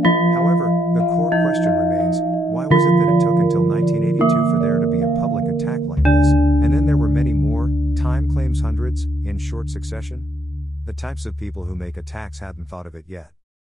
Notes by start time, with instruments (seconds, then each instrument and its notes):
Already playing: kettle gongs F3
0.03 bronze metallophone F3 F4 F5, kettle gongs F4 D#5
0.34 bronze metallophone F5, kettle gongs F5
0.65 bronze metallophone D#5
0.97 bronze metallophone D#5, kettle gongs F5
1.31 bronze metallophone D#4 D#5, kettle gongs D#4 D#5
1.64 bronze metallophone D#5, kettle gongs F5
1.98 kettle gongs D#5, bronze metallophone F5
2.34 bronze metallophone D#5
2.70 kettle gongs D3 A#4, bronze metallophone F3 F4 F5
3.06 kettle gongs D5, bronze metallophone F5
3.42 bronze metallophone A#4
3.81 bronze metallophone A#4, kettle gongs D5
4.19 bronze metallophone A#3 A#4, kettle gongs D#4 A#4
4.60 bronze metallophone A#4, kettle gongs D5
5.02 kettle gongs A#4, bronze metallophone F5
5.42 bronze metallophone A#4
5.97 kettle gongs D2
6.05 bronze metallophone D3 D4 D5, kettle gongs D5